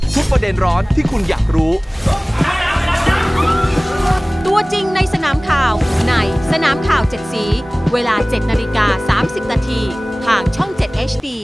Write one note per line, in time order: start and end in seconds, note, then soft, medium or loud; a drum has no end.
0.02 0.30 G#1 medium
0.02 snare soft
0.02 closed hi-hat medium
0.23 closed hi-hat medium
0.35 0.81 A1 loud
0.35 kick loud
0.35 closed hi-hat loud
0.56 closed hi-hat soft
0.70 closed hi-hat medium
0.90 1.01 B1 medium
0.90 kick medium
0.90 closed hi-hat medium
1.05 snare loud
1.25 muted fingered electric bass stroke soft
1.25 closed hi-hat medium
1.38 1.66 A1 medium
1.38 closed hi-hat medium
1.58 kick loud
1.58 closed hi-hat medium
1.72 closed hi-hat loud
1.94 closed hi-hat soft
2.06 kick medium
2.06 closed hi-hat medium
2.27 2.38 A1 medium
2.27 closed hi-hat medium
2.41 snare loud
2.61 closed hi-hat soft
2.75 3.03 D#1 medium
2.75 closed hi-hat medium
2.96 closed hi-hat medium
3.06 3.54 E1 loud
3.06 3.39 E3 medium
3.06 8.15 G3 medium
3.06 3.40 B3 medium
3.06 8.15 E4 medium
3.06 3.40 F#4 medium
3.06 3.40 G4 loud
3.06 5.78 F#5 medium
3.06 kick loud
3.06 closed hi-hat loud
3.29 closed hi-hat soft
3.42 3.74 E3 medium
3.42 3.75 B3 medium
3.42 3.75 F#4 medium
3.42 3.75 G4 loud
3.42 closed hi-hat medium
3.63 3.74 F#1 medium
3.63 kick medium
3.63 closed hi-hat medium
3.76 5.49 E3 medium
3.76 5.49 B3 medium
3.76 5.50 F#4 medium
3.76 5.50 G4 loud
3.76 snare loud
3.97 muted fingered electric bass stroke soft
3.97 closed hi-hat medium
4.11 4.39 E1 medium
4.11 kick loud
4.11 closed hi-hat medium
4.32 closed hi-hat medium
4.45 closed hi-hat loud
4.66 closed hi-hat soft
4.79 closed hi-hat medium
5.00 5.11 E1 medium
5.00 kick loud
5.00 closed hi-hat medium
5.13 snare loud
5.33 kick medium
5.33 closed hi-hat soft
5.47 5.76 D#1 medium
5.47 closed hi-hat medium
5.68 closed hi-hat medium
5.81 6.27 E1 loud
5.81 6.13 E3 loud
5.81 6.14 B3 medium
5.81 6.14 F#4 medium
5.81 6.14 G4 loud
5.81 11.20 B4 medium
5.81 kick loud
5.81 closed hi-hat loud
6.01 closed hi-hat soft
6.16 6.47 E3 medium
6.16 6.47 B3 medium
6.16 6.48 F#4 medium
6.16 6.49 G4 loud
6.16 closed hi-hat medium
6.36 6.47 F#1 medium
6.36 kick medium
6.36 closed hi-hat medium
6.48 8.19 E3 loud
6.48 8.20 B3 medium
6.48 8.20 F#4 medium
6.48 8.20 G4 loud
6.48 snare loud
6.70 muted fingered electric bass stroke soft
6.70 closed hi-hat medium
6.84 7.12 E1 medium
6.84 closed hi-hat medium
7.04 kick loud
7.04 closed hi-hat medium
7.18 closed hi-hat loud
7.39 closed hi-hat soft
7.52 kick medium
7.52 closed hi-hat medium
7.73 7.84 E1 medium
7.73 closed hi-hat medium
7.86 snare loud
8.07 closed hi-hat soft
8.18 8.94 A1 medium
8.18 8.42 A2 medium
8.18 8.42 G3 medium
8.18 11.20 A3 medium
8.18 8.43 C4 medium
8.18 11.20 C4 medium
8.18 8.43 B4 loud
8.18 closed hi-hat medium
8.41 closed hi-hat medium
8.53 8.85 A2 loud
8.53 8.86 G3 medium
8.53 8.86 C4 medium
8.53 8.86 B4 loud
8.53 kick loud
8.53 closed hi-hat loud
8.74 closed hi-hat soft
8.87 9.19 A2 loud
8.87 9.20 G3 medium
8.87 9.20 C4 medium
8.87 9.21 B4 loud
8.87 closed hi-hat medium
9.09 9.20 A1 medium
9.09 kick medium
9.09 closed hi-hat medium
9.20 10.94 A2 medium
9.20 10.95 G3 medium
9.20 10.95 C4 medium
9.20 10.95 B4 loud
9.20 snare loud
9.43 muted fingered electric bass stroke soft
9.43 closed hi-hat medium
9.56 9.84 B1 medium
9.56 kick loud
9.56 closed hi-hat medium
9.77 closed hi-hat medium
9.90 closed hi-hat loud
10.12 closed hi-hat soft
10.24 closed hi-hat medium
10.46 10.57 A1 medium
10.46 kick medium
10.46 closed hi-hat medium
10.59 snare loud
10.79 kick medium
10.79 closed hi-hat soft
10.93 11.20 G#1 medium
10.93 snare soft
10.93 closed hi-hat medium
11.14 closed hi-hat medium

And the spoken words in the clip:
ทุกประเด็นร้อนที่คุณอยากรู้ตัวจริงในสนามข่าวใน สนามข่าว 7 สี เวลา 7 นาฬิกา 30 นาที ทางช่อง 7 HD